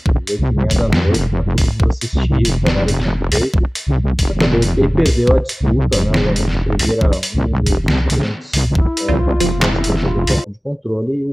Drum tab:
HH |--x---x---x---o-|--x---x---x---o-|--x---x---x---o-|--x---x---x---o-|
CP |----------------|----------------|----------------|----------------|
SD |--------o-------|--------o--o----|--------o-------|--------o--o----|
BD |o-----o-------o-|o---------------|o-----o-------o-|o---------------|

HH |-xx---x---x---o-|--x---x---x---o-|
CP |----------------|--------x-------|
SD |--------o--o----|--------o--o----|
BD |o-----o---------|o---------------|